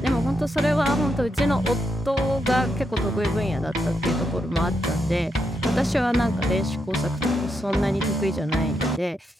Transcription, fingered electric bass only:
0.07 0.44 A1 medium
0.57 0.77 A1 medium
0.84 1.22 A1 medium
1.38 1.58 A1 medium
1.65 2.02 A1 medium
2.17 2.37 A1 medium
2.45 2.82 A1 medium
2.97 3.17 A2 medium
3.25 3.62 A1 medium
3.75 3.96 A1 medium
4.04 4.41 A1 medium
4.55 4.76 E1 medium
4.84 5.21 C#2 medium
5.35 5.55 A1 medium
5.62 5.99 A1 medium
6.15 6.35 E2 medium
6.43 6.80 D2 medium
6.93 7.14 D2 medium
7.21 7.58 D2 medium
7.74 7.95 D2 medium
8.00 8.37 D2 medium
8.54 8.74 D2 medium
8.80 8.97 D2 medium

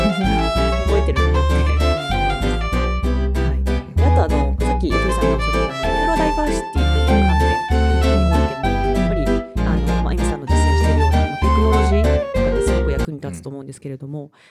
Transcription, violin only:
0.11 0.22 F5 medium
0.23 0.40 G5 medium
0.41 0.74 E5 medium
0.72 1.04 C#5 medium
1.16 1.25 D5 medium
1.34 1.68 C5 medium
1.67 1.78 D5 medium
1.79 1.96 E5 medium
1.99 2.13 F5 medium
2.11 2.32 G5 medium
2.30 2.62 F5 medium
2.61 2.92 D5 medium
4.91 5.08 D5 medium
5.09 5.38 C5 medium
5.39 5.68 D5 medium
5.71 5.85 E5 medium
5.84 6.64 A5 loud
6.77 7.09 F5 medium
7.08 7.31 G5 medium
7.29 7.70 A5 loud
7.71 8.03 F#5 medium
8.02 8.51 E5 medium
10.48 10.95 A#5 medium
11.00 11.11 A5 medium
11.13 11.44 G5 medium
11.42 11.73 C6 medium

